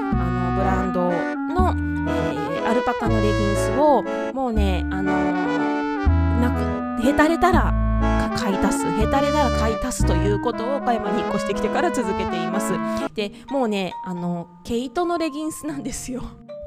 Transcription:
0.00 0.14 C#4 medium
0.00 0.15 G4 medium
0.12 0.76 B1 medium
0.12 1.11 B3 loud
0.12 0.89 F#4 medium
0.59 0.84 B3 medium
0.59 0.85 D4 medium
0.59 0.85 F#4 medium
1.09 1.33 B3 medium
1.09 1.33 D4 medium
1.09 1.37 D4 loud
1.09 1.33 F#4 medium
1.36 1.56 C#4 medium
1.56 2.22 E2 loud
1.56 2.76 D4 medium
2.05 2.31 G#3 medium
2.05 2.31 B3 medium
2.05 2.31 E4 loud
2.36 2.50 G#4 medium
2.48 2.58 C#5 medium
2.55 2.80 G#3 medium
2.55 2.80 B3 medium
2.55 2.80 E4 medium
2.61 3.01 B4 medium
3.00 3.09 G#4 medium
3.06 3.71 A1 medium
3.06 3.58 E4 medium
3.06 3.80 C#5 loud
3.55 3.79 A3 medium
3.55 3.80 C#4 medium
3.55 3.80 E4 medium
3.55 3.85 F#4 medium
3.83 4.33 E4 medium
4.05 4.30 A3 medium
4.05 4.30 C#4 medium
4.05 4.30 E4 medium
4.55 5.21 D2 medium
4.55 6.07 D4 loud
5.06 5.30 A3 medium
5.06 5.30 D4 medium
5.06 5.31 F#4 medium
5.34 5.48 F#4 medium
5.46 5.57 B4 loud
5.56 5.80 A3 medium
5.56 5.80 D4 medium
5.56 5.81 F#4 medium
5.56 5.99 A4 medium
5.97 6.10 G4 medium
6.06 6.70 E2 medium
6.06 6.56 C#4 medium
6.06 6.83 E4 medium
6.54 6.79 G#3 medium
6.54 6.78 B3 medium
6.54 7.02 B3 loud
6.54 6.79 E4 medium
7.02 7.26 G#3 medium
7.02 7.27 B3 medium
7.02 7.31 D4 loud
7.02 7.27 E4 medium
7.30 7.55 B3 medium
7.53 8.17 A1 medium
7.53 8.52 A3 loud
8.01 8.26 A3 medium
8.01 8.25 C#4 medium
8.01 8.26 E4 loud
8.30 8.35 G4 medium
8.40 8.53 B4 medium
8.51 8.75 A3 medium
8.51 8.75 C#4 medium
8.51 8.98 C#4 loud
8.51 8.76 E4 medium
8.51 8.78 A4 medium
8.79 9.00 A4 medium
9.00 9.66 D2 loud
9.00 9.72 D4 medium
9.00 9.98 D5 loud
9.51 9.75 A3 medium
9.51 9.75 D4 medium
9.51 9.76 F#4 medium
9.99 10.33 B1 medium
9.99 10.26 B3 medium
9.99 10.48 D#4 medium
9.99 10.26 D#4 medium
9.99 10.27 F#4 medium
10.52 11.99 G#3 medium
10.52 10.78 E4 medium
10.81 11.05 F#4 medium
11.04 11.28 G#3 medium
11.04 11.29 B3 medium
11.04 11.28 E4 medium
11.04 11.31 G#4 loud
11.30 11.52 C#5 medium
11.53 11.77 G#3 medium
11.53 11.78 B3 medium
11.53 11.78 E4 medium
11.53 12.05 B4 medium
12.02 13.02 A3 medium
12.02 12.31 A4 medium
12.29 12.50 F#4 medium
12.51 12.76 A3 medium
12.51 12.76 C#4 medium
12.51 13.07 E4 medium
12.51 12.76 E4 medium
13.01 13.07 A3 medium
13.01 13.07 C#4 loud
13.01 13.07 C#4 medium
13.01 13.07 E4 medium

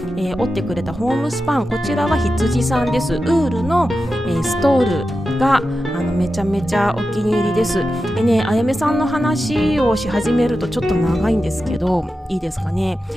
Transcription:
0.00 0.25 F3 medium
0.00 0.37 C#4 soft
0.00 1.10 F#4 medium
0.25 0.38 F#3 soft
0.38 0.74 G#2 medium
0.38 1.09 C4 soft
0.38 1.09 D#4 soft
0.74 0.97 F#2 medium
0.97 1.10 G#2 soft
1.10 1.82 A#2 medium
1.10 1.32 A#4 medium
1.33 1.69 A4 medium
1.71 2.05 F4 medium
1.83 2.17 G2 medium
1.83 2.53 G#3 soft
1.83 2.53 D4 soft
2.06 2.39 F4 medium
2.17 2.40 A2 medium
2.40 2.52 B2 medium
2.40 2.52 G#4 medium
2.53 3.20 C3 medium
2.53 3.09 A#4 medium
2.75 3.78 D#5 medium
2.87 3.09 D3 medium
3.10 3.22 D#3 medium
3.22 3.91 F2 medium
3.22 3.89 D#4 soft
3.22 3.90 A4 soft
3.90 4.23 A#2 medium
3.90 4.03 A#4 loud
4.12 4.44 G#4 loud
4.24 4.47 A#2 medium
4.44 4.57 G#2 medium
4.44 4.80 F4 medium
4.58 5.27 G2 medium
4.80 5.26 G4 medium
5.26 5.62 C3 medium
5.26 5.85 G#4 medium
5.62 5.87 C#3 medium
5.85 6.00 D#3 soft
5.85 6.72 A4 medium
5.99 6.74 F2 medium
5.99 6.73 C4 soft
5.99 6.73 D#4 soft
6.73 7.80 A#2 medium
6.73 6.87 A#4 medium
6.98 7.32 G#4 medium
7.32 7.68 F4 medium
7.45 8.14 F3 medium
7.69 8.04 F4 medium
7.81 8.03 C3 medium
8.03 8.16 A#2 medium
8.03 8.16 G#4 medium
8.15 9.41 A2 medium
8.15 8.38 A4 medium
8.39 9.43 A4 medium
8.86 9.54 C#4 medium
9.21 9.43 B2 medium
9.42 9.54 A2 medium
9.55 10.93 G#2 medium
9.55 9.69 G#4 medium
9.78 10.13 C5 medium
10.14 10.25 A#4 medium
10.24 10.93 D#3 medium
10.24 10.96 G#4 medium
10.82 11.76 F#4 medium
10.94 11.76 D#3 medium
10.94 11.65 A#3 soft
11.65 11.76 G#2 medium
11.65 11.76 C4 soft

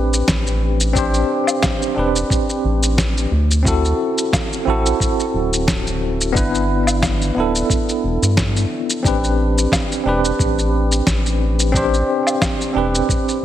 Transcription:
0.00 0.22 A1 medium
0.00 0.93 C4 medium
0.00 0.95 D4 medium
0.00 0.97 G4 medium
0.00 1.99 B4 medium
0.14 shaker medium
0.28 1.23 A1 medium
0.28 kick medium
0.28 snare medium
0.28 shaker medium
0.47 shaker soft
0.81 shaker medium
0.93 1.92 C4 medium
0.93 1.93 D4 medium
0.93 1.94 G4 medium
0.93 kick loud
0.93 shaker medium
0.98 1.94 C5 medium
1.14 shaker soft
1.47 low woodblock medium
1.47 shaker medium
1.63 kick loud
1.63 snare loud
1.63 low woodblock medium
1.63 shaker medium
1.82 shaker soft
1.95 2.23 E1 medium
1.95 3.29 C4 medium
1.95 3.29 D4 medium
1.95 3.30 G4 medium
1.99 3.31 B4 medium
2.16 shaker medium
2.30 kick loud
2.30 shaker medium
2.50 shaker soft
2.64 3.26 A1 medium
2.83 shaker medium
2.98 kick loud
2.98 snare medium
2.98 shaker medium
3.18 shaker soft
3.31 3.93 D2 medium
3.51 shaker medium
3.63 4.62 C4 medium
3.63 4.62 E4 medium
3.63 4.63 F#4 medium
3.63 kick loud
3.63 shaker medium
3.68 4.64 A4 medium
3.85 shaker soft
4.18 shaker medium
4.33 kick loud
4.33 snare loud
4.33 low woodblock medium
4.33 shaker medium
4.53 shaker soft
4.65 4.93 A1 medium
4.65 6.31 C4 medium
4.65 6.32 E4 medium
4.65 6.32 F#4 medium
4.70 6.33 A4 medium
4.86 shaker medium
5.00 kick loud
5.00 shaker medium
5.20 shaker soft
5.34 6.37 D1 medium
5.54 shaker medium
5.68 kick loud
5.68 snare loud
5.68 shaker medium
5.87 shaker soft
6.21 shaker medium
6.32 7.30 G1 medium
6.32 7.31 B3 medium
6.32 7.32 D4 medium
6.32 7.33 E4 medium
6.32 kick loud
6.32 shaker medium
6.37 7.34 B4 medium
6.55 shaker soft
6.87 low woodblock medium
6.87 shaker medium
7.02 kick medium
7.02 snare loud
7.02 low woodblock medium
7.02 shaker medium
7.22 shaker soft
7.35 7.63 D1 medium
7.35 9.00 B3 medium
7.35 9.01 D4 medium
7.35 9.02 E4 medium
7.40 9.03 A4 medium
7.56 shaker medium
7.70 kick loud
7.70 shaker medium
7.89 shaker soft
8.04 8.18 E1 medium
8.22 8.65 G2 medium
8.22 shaker medium
8.37 kick loud
8.37 snare loud
8.37 shaker medium
8.57 shaker soft
8.90 shaker medium
9.03 9.66 A1 loud
9.03 10.01 C4 medium
9.03 10.02 D4 medium
9.03 10.03 G4 medium
9.03 kick loud
9.03 shaker medium
9.08 10.04 B4 medium
9.24 shaker soft
9.58 shaker medium
9.72 kick loud
9.72 snare medium
9.72 low woodblock medium
9.72 shaker medium
9.92 shaker soft
10.04 10.32 E1 medium
10.04 11.70 C4 medium
10.04 11.71 D4 medium
10.04 11.71 G4 medium
10.09 11.72 B4 medium
10.25 shaker medium
10.39 11.01 A1 medium
10.39 kick loud
10.39 shaker soft
10.59 shaker soft
10.92 shaker medium
11.07 12.02 A1 loud
11.07 kick medium
11.07 snare medium
11.07 shaker medium
11.26 shaker soft
11.60 shaker medium
11.72 12.71 C4 medium
11.72 12.72 D4 medium
11.72 12.73 G4 medium
11.72 kick loud
11.72 shaker medium
11.77 12.73 C5 medium
11.94 shaker soft
12.27 low woodblock medium
12.27 shaker medium
12.42 kick medium
12.42 snare loud
12.42 low woodblock medium
12.42 shaker medium
12.61 shaker soft
12.73 13.02 E1 medium
12.73 13.44 C4 medium
12.73 13.44 D4 medium
12.73 13.44 G4 medium
12.78 13.44 B4 medium
12.95 shaker medium
13.09 kick medium
13.09 shaker soft
13.29 shaker soft

